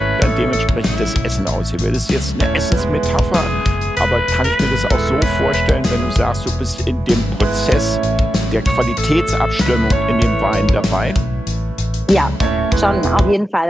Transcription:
Already playing: G#1 A3 C#4 E4 B4 C#5
0.21 A1 A2 A3 C#4 E4 A4 C#5, kick, closed hi-hat
0.52 A1 A4, closed hi-hat
0.69 kick
0.83 A1 E4, snare, clap, closed hi-hat
1.15 B1, kick, closed hi-hat
1.32 closed hi-hat
1.47 A1, closed hi-hat
1.78 A1, closed hi-hat
1.94 closed hi-hat
2.09 C#2, snare, clap, closed hi-hat
2.40 D#1 A3 C#4 E4 C#5, kick, closed hi-hat
2.72 E1 E3 G3 B3 E4 B4, kick, closed hi-hat
2.78 G#3
3.03 E1, closed hi-hat
3.19 kick
3.34 E1 G#4, snare, clap, closed hi-hat
3.66 F#1, kick, clap, closed hi-hat
3.81 closed hi-hat
3.96 E1 B4, closed hi-hat
4.28 E1, closed hi-hat
4.44 B4, closed hi-hat
4.59 G#1, snare, clap, closed hi-hat
4.90 D#1 G#3 B3 E4 A4 B4, kick, closed hi-hat
5.21 E1 E3 G#3 B3 E4 B4 C#5, kick, closed hi-hat
5.53 E1 B4, closed hi-hat
5.69 kick
5.84 E1 G#4, snare, clap, closed hi-hat, tambourine
6.16 F#1, kick, closed hi-hat
6.47 E1, closed hi-hat
6.78 E1, closed hi-hat
7.09 G#1, snare, clap, closed hi-hat, tambourine
7.40 G#1 G#3 B3 E4 B4, kick, open hi-hat
7.72 A1 A2 A3 C#4 E4 C#5, kick, closed hi-hat
8.03 A1, closed hi-hat
8.19 kick
8.34 A1, snare, clap, closed hi-hat, tambourine
8.66 B1 C#5, kick, clap, closed hi-hat
8.81 closed hi-hat
8.97 A1 A4, closed hi-hat
9.28 A1, closed hi-hat
9.59 C#2 B4, snare, clap, closed hi-hat, tambourine
9.90 G#1 A3 C#4 E4 C#5, kick, closed hi-hat
10.22 A1 A2 A3 C#4 E4 B4, kick, closed hi-hat
10.53 A1, closed hi-hat
10.69 kick
10.84 A1, snare, clap, closed hi-hat, tambourine
11.15 B1, kick, closed hi-hat
11.46 A1, closed hi-hat
11.78 A1, closed hi-hat
11.94 closed hi-hat
12.09 C#2, snare, clap, closed hi-hat, tambourine
12.40 D#1 A3 C#4 E4 C#5, kick, closed hi-hat
12.71 E1 E3 G#3 B3 E4 B4, kick, closed hi-hat
13.03 E1, closed hi-hat
13.19 kick

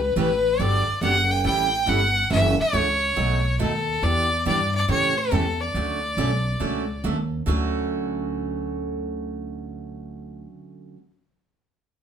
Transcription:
Already playing: C#2 B4
0.16 A1 C#3 E3 A3 C#4 G4 B4
0.59 G1 D3 F#3 B3 D4 G4 D5
0.87 muted upright bass stroke
1.01 F#1 D3 F#3 B3 D4 G4 F#5
1.31 G5
1.44 A1 E3 G3 C#4 E4 A4 G5
1.86 G1 E3 G3 C#4 E4 A4 F#5
2.30 F#1 C#3 E3 A3 C#4 F#4 E5
2.60 C#5, muted upright bass stroke
2.73 C#2 C#3 E3 A3 C#4 F#4
3.16 B1 B2 F#3 A3 D#4 F#4
3.59 D#2 B2 F#3 A3 D#4 F#4 A4
4.02 E2 E3 B3 D4 G4 D5
4.45 G2 E3 B3 D4 G4 D5
4.75 D5
4.88 A2 C#3 E3 A3 C#4 G4 C#5
5.17 A4
5.31 E2 C#3 E3 A3 C#4 G4
5.61 D5
5.74 D2 D3 F#3 A3 C#4 F#4
6.17 B1 D3 F#3 A3 C#4 F#4
6.60 C#2 D3 F#3 A3 C#4 F#4
7.04 D#2 D3 F#3 A3 C#4 F#4
7.46 D2 D3 F#3 A3 C#4 F#4

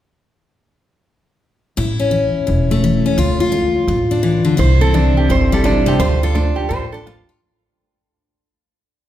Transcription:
1.77 A1 A2 E4
1.99 C#4
2.11 E3
2.47 E1 E2
2.71 A3
2.84 E3
3.06 C#4
3.17 D2 D3 F4
3.40 F4
3.52 A3
3.88 A1 A2
4.11 D4
4.23 E3
4.45 D3
4.57 C2 C3 E4 C5
4.81 C4 A4
4.94 E3 D4
5.17 G4
5.29 G1 G2 C5
5.52 G3 A4
5.64 A#2 D4
5.86 C3 G4
5.99 D2 D3 F4 C5
6.23 F4 A4
6.35 A3 D4
6.56 G4
6.69 A1 A2 C5
6.92 D4 A4
7.07 A3 F4
7.29 F4

